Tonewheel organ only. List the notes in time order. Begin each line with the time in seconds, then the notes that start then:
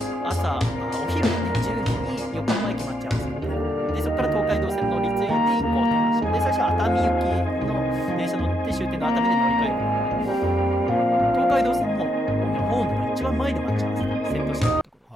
Already playing: G#3 C4 D4 F4
0.60 G#3 C4 D4 F4
3.41 G3 A#3 F4
6.21 G#3 C4 D#4 G#4
9.01 A#3 C4 D4 F4
11.80 A#3 C4 D#4 G#4
14.00 G5
14.15 D#5
14.30 D5
14.61 A#3 F4 G4